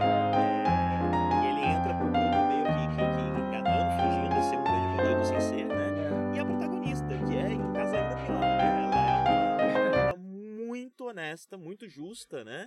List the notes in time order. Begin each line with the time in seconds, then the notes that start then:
Already playing: G#2 D#5
0.01 G#3 C4 D#4 F5
0.33 G#3 C4 D#4 G5
0.65 F2 G#5
1.00 G#3 D4 F4
1.13 A#5
1.31 G#3 D4 F4 G#5
1.63 F2 G5
2.00 B3 D4 G4
2.14 F5
2.33 B3 D4 G4 G5
2.65 D#2 D#5
2.98 G3 C4 G4 D#5
3.35 G3 C4 G4
3.65 F2 F5
3.99 G#3 C#4 F4 G5
4.31 G#3 C#4 F4 G#5
4.66 F#2 A5
4.99 A3 C4 D#4 C5
5.35 A3 C4 D#4 D#5
5.70 G2 D5
6.10 G3 B3 D4
6.48 G3 B3 D4
6.85 D2
7.21 G3 B3 D4
7.59 G3 B3 D4
7.75 D5
7.93 C2 D#5
8.28 G3 C4 D#4
8.42 F5
8.59 G3 C4 D#4 G5
8.92 C2 G#5
9.08 G5
9.26 G#3 C4 D#4 F5
9.59 G#3 C4 D#4 D#5
9.75 C5
9.93 C2 D5